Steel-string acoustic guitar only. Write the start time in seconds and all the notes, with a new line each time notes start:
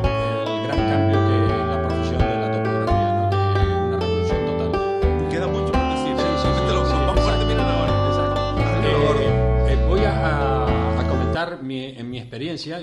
0.04 A2 C#4
0.46 E4
0.72 E4
0.78 A2
1.13 G4
1.49 A2 C#4
1.90 E4
2.20 A2 C#4
2.65 G4
2.87 G2 F4
3.32 G4
3.55 G2 G4
4.01 A4
4.29 G2 D4
4.73 G4
5.02 G2 B3
5.47 D4
5.73 D2 C4
6.18 D4
6.44 D2 D4
6.90 C4
7.16 D2 D4
7.59 C4
7.86 D2 D4
8.31 C4
8.36 D4
8.57 A2 C#4
9.00 A3
9.28 A2
9.71 A3
9.97 A2
10.41 A3
10.67 A2 C#4
11.13 G4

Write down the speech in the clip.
el gran cambio que en la profesión de la topografía, ¿no? que es una revolución total. Eh, Queda mucho por decir, ¿eh? Sí, sí, los, más fuertes vienen ahora. Exacto. Ahora eh, gordo. Eh, voy a, a, comentar mi, en mi experiencia.